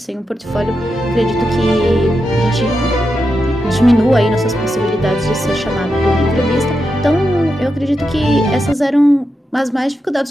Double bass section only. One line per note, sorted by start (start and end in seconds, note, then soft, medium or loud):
0.45 0.83 F1 soft
0.91 1.28 C2 soft
1.36 1.73 F1 medium
1.81 2.18 F1 medium
2.26 2.62 A#1 medium
2.70 3.08 B1 medium
3.16 3.54 C2 soft
3.62 4.01 G1 soft
4.09 4.17 A1 soft
4.32 4.40 A1 soft
4.55 4.63 A1 soft
4.78 4.86 A1 soft
5.00 5.08 G1 medium
5.23 5.31 G1 medium
5.46 5.54 F1 medium
5.67 5.75 F1 medium
5.90 6.32 E1 medium
6.36 6.82 F1 medium
6.82 7.55 G1 soft
7.99 8.20 E1 soft
8.22 8.44 A1 soft
8.44 8.67 G1 soft
8.66 8.72 F1 medium